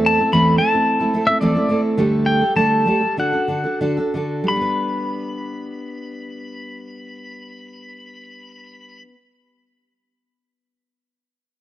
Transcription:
Already playing: steel-string acoustic guitar E2 E3 A3 C4 E4 A4
0.06 pedal steel guitar A5
0.19 steel-string acoustic guitar A3 C4 E4 A4
0.32 steel-string acoustic guitar E2 E3 A3 C4 E4 A4, pedal steel guitar B5
0.58 steel-string acoustic guitar A3 C4 E4 A4, pedal steel guitar A5
0.73 steel-string acoustic guitar A3 C4 E4 A4
1.00 steel-string acoustic guitar A3 C4 E4 A4
1.14 steel-string acoustic guitar A3 C4 E4 A4
1.27 steel-string acoustic guitar A3 C4 E4, pedal steel guitar E5
1.41 steel-string acoustic guitar E2 E3 A3 C4 E4 A4, pedal steel guitar D5
1.55 steel-string acoustic guitar A3 C4 E4 A4
1.69 steel-string acoustic guitar A3 C4 E4 A4
1.98 steel-string acoustic guitar D3 G3 A3 G4 A4
2.26 pedal steel guitar G5
2.41 steel-string acoustic guitar G3 G4 A4
2.56 steel-string acoustic guitar D3 G3 A3 G4 A4, pedal steel guitar A5
2.86 steel-string acoustic guitar G3 A3 G4 A4
3.01 steel-string acoustic guitar G3 A4
3.17 steel-string acoustic guitar D3 D4 F#4 A4, pedal steel guitar F#5
3.32 steel-string acoustic guitar D4 F#4 A4
3.48 steel-string acoustic guitar D3 D4 F#4 A4
3.64 steel-string acoustic guitar D4 F#4 A4
3.81 steel-string acoustic guitar D3 D4 F#4 A4
3.97 steel-string acoustic guitar D4 F#4 A4
4.14 steel-string acoustic guitar D3 D4 F#4 A4
4.44 steel-string acoustic guitar G3
4.48 steel-string acoustic guitar D4, pedal steel guitar B5
4.56 steel-string acoustic guitar B3
4.61 steel-string acoustic guitar B4

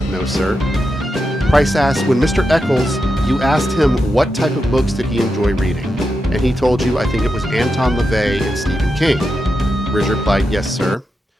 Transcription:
Already playing: fingered electric bass C2, overdriven electric guitar C3 G3
0.20 fingered electric bass C2, overdriven electric guitar C3 G3
0.34 fingered electric bass C2, overdriven electric guitar C3 G3, snare, open hi-hat
0.60 fingered electric bass C2, overdriven electric guitar C3 G3, lead electric guitar C5, kick
0.74 fingered electric bass C2, overdriven electric guitar C3 A3, lead electric guitar D#5, kick, open hi-hat
1.00 overdriven electric guitar C3 A3, lead electric guitar F5
1.14 overdriven electric guitar C3 G3, fingered electric bass C3, lead electric guitar G5, snare, open hi-hat
1.40 fingered electric bass A#2, overdriven electric guitar C3 G3, lead electric guitar G5, kick
1.55 fingered electric bass G2, overdriven electric guitar C3 G3, kick, open hi-hat
1.81 fingered electric bass C2, overdriven electric guitar C3 G3, lead electric guitar F5
1.95 fingered electric bass G2, overdriven electric guitar C3 G3, lead electric guitar A#5, snare, open hi-hat
2.21 fingered electric bass C2, overdriven electric guitar C3 G3, lead electric guitar G5, kick
2.36 fingered electric bass F2, overdriven electric guitar C3 A3, lead electric guitar G5, kick, open hi-hat
2.62 fingered electric bass G2, overdriven electric guitar C3 A3, lead electric guitar F5
2.76 fingered electric bass C2, overdriven electric guitar C3 G3, lead electric guitar D#5, snare, open hi-hat
3.03 fingered electric bass G2, overdriven electric guitar C3 G3, kick
3.17 fingered electric bass C2, overdriven electric guitar C3 G3, kick, open hi-hat
3.43 fingered electric bass C2, overdriven electric guitar C3 G3
3.57 fingered electric bass C2, overdriven electric guitar C3 G3, snare, open hi-hat
3.83 fingered electric bass C2, overdriven electric guitar C3 G3, kick
3.97 fingered electric bass C2, overdriven electric guitar C3 A3, kick, open hi-hat
4.23 overdriven electric guitar C3 A3
4.37 overdriven electric guitar C3 G3, fingered electric bass C3, snare, open hi-hat
4.63 fingered electric bass A#2, overdriven electric guitar C3 G3, kick
4.77 fingered electric bass G2, overdriven electric guitar C3 G3, kick, open hi-hat
5.03 fingered electric bass C2, overdriven electric guitar C3 G3
5.17 fingered electric bass G2, overdriven electric guitar C3 G3, snare, open hi-hat
5.44 fingered electric bass C2, overdriven electric guitar C3 G3, kick
5.58 fingered electric bass F2, overdriven electric guitar C3 A3, kick, open hi-hat
5.83 fingered electric bass G2, overdriven electric guitar C3 A3
5.98 fingered electric bass C2, overdriven electric guitar C3 G3, snare, open hi-hat
6.24 fingered electric bass E2, overdriven electric guitar C3 G3, kick
6.38 fingered electric bass F1, overdriven electric guitar F2 C3, kick, open hi-hat
6.64 fingered electric bass F1, overdriven electric guitar F2 C3
6.78 fingered electric bass F1, overdriven electric guitar F2 C3, snare, open hi-hat
7.05 fingered electric bass F1, overdriven electric guitar F2 C3, lead electric guitar C5, kick
7.18 fingered electric bass F1, overdriven electric guitar F2 D3, lead electric guitar D#5, kick, open hi-hat
7.44 overdriven electric guitar F2 D3, lead electric guitar F5
7.58 fingered electric bass F2, overdriven electric guitar F2 C3, lead electric guitar G5, snare, open hi-hat
7.84 fingered electric bass D#2, overdriven electric guitar F2 C3, lead electric guitar G5, kick
7.99 fingered electric bass C2, overdriven electric guitar F2 C3, kick, open hi-hat
8.25 fingered electric bass F1, overdriven electric guitar F2 C3
8.39 fingered electric bass C2, overdriven electric guitar F2 C3, lead electric guitar G#5, snare, open hi-hat
8.66 fingered electric bass F1, overdriven electric guitar F2 C3, lead electric guitar G5, kick
8.80 fingered electric bass A#1, overdriven electric guitar F2 D3, lead electric guitar G5, kick, open hi-hat
9.06 fingered electric bass C2, overdriven electric guitar F2 D3, lead electric guitar F5
9.20 fingered electric bass F1, overdriven electric guitar F2 C3, lead electric guitar D#5, snare, open hi-hat
9.45 fingered electric bass B1, overdriven electric guitar F2 C3, kick
9.60 fingered electric bass C2, overdriven electric guitar C3 G3, kick, open hi-hat
9.86 fingered electric bass C2, overdriven electric guitar C3 G3
10.00 fingered electric bass C2, overdriven electric guitar C3 G3, snare, open hi-hat
10.26 fingered electric bass C2, overdriven electric guitar C3 G3, kick
10.40 fingered electric bass C2, overdriven electric guitar C3 A3, kick, open hi-hat
10.66 overdriven electric guitar C3 A3
10.79 overdriven electric guitar C3 G3, fingered electric bass C3, snare, open hi-hat

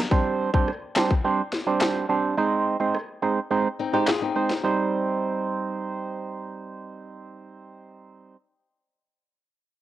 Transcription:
0.11 synth stab G3 C4 D4 C5, kick
0.54 synth stab G3 C4 D4 C5, kick
0.68 cross-stick
0.96 synth stab G3 C4 D4 C5, snare, clap
1.11 kick
1.24 synth stab G3 C4 D4 C5
1.53 snare
1.67 synth stab G3 C4 D4 C5
1.81 snare, clap
2.09 synth stab G3 C4 D4 C5
2.37 synth stab G#3 C4 D#4 C5
2.80 synth stab G#3 C4 D#4 C5
2.94 cross-stick
3.22 synth stab G#3 C4 D#4 C5
3.51 synth stab G#3 C4 D#4 C5
3.79 nylon-string guitar C4 D#4
3.93 synth stab G#3 C4 D#4 C5, nylon-string guitar D#4 G4
4.07 nylon-string guitar F4 G#4, snare, clap
4.22 nylon-string guitar C4 D#4
4.36 synth stab G#3 C4 D#4 C5
4.50 snare
4.64 synth stab G3 C4 D#4 C5

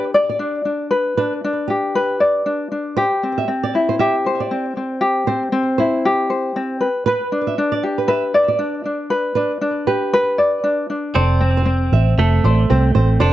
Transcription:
Already playing: ukulele D4 G4 B4
0.14 ukulele D5
0.29 nylon-string guitar D5
0.39 ukulele D4
0.65 ukulele D4
0.91 ukulele B4
1.17 ukulele D4, nylon-string guitar B4
1.44 ukulele D4
1.68 nylon-string guitar G4, ukulele G4
1.95 ukulele B4
2.20 ukulele D5
2.46 ukulele D4
2.72 ukulele D4
2.97 ukulele G4, nylon-string guitar C5
3.23 ukulele C4
3.38 nylon-string guitar E5
3.48 ukulele C4
3.63 nylon-string guitar D5
3.75 ukulele E4
3.89 nylon-string guitar C5
3.99 ukulele G4, nylon-string guitar E5
4.26 ukulele C5
4.40 nylon-string guitar D5
4.51 ukulele C4
4.77 ukulele C4
5.01 ukulele G4
5.27 ukulele C4, nylon-string guitar C5
5.52 ukulele C4
5.78 ukulele E4, nylon-string guitar C5
6.05 ukulele G4
6.30 ukulele C5
6.56 ukulele C4
6.81 ukulele B4
7.06 nylon-string guitar B4, ukulele B4
7.32 ukulele D4
7.47 nylon-string guitar E5
7.58 ukulele D4
7.72 nylon-string guitar D5
7.83 ukulele G4
7.98 nylon-string guitar B4
8.08 ukulele B4, nylon-string guitar E5
8.34 ukulele D5
8.48 nylon-string guitar D5
8.59 ukulele D4
8.86 ukulele D4
9.10 ukulele B4
9.35 ukulele D4, nylon-string guitar B4
9.61 ukulele D4
9.87 ukulele G4, nylon-string guitar B4
10.13 ukulele B4
10.38 ukulele D5
10.64 ukulele D4
10.90 ukulele D4
11.14 fingered electric bass F1, clean electric guitar C4, ukulele A4 C5, nylon-string guitar D5
11.41 ukulele C4
11.57 nylon-string guitar C5
11.66 ukulele C4
11.92 fingered electric bass A1, nylon-string guitar E5
12.18 fingered electric bass F1, clean electric guitar A3, ukulele A4
12.44 fingered electric bass A1, ukulele C5, nylon-string guitar D5
12.70 fingered electric bass C2, ukulele C4, nylon-string guitar C5
12.95 fingered electric bass A1, ukulele C4, nylon-string guitar C5
13.20 fingered electric bass F1, clean electric guitar D4, ukulele A4 C5, nylon-string guitar D5

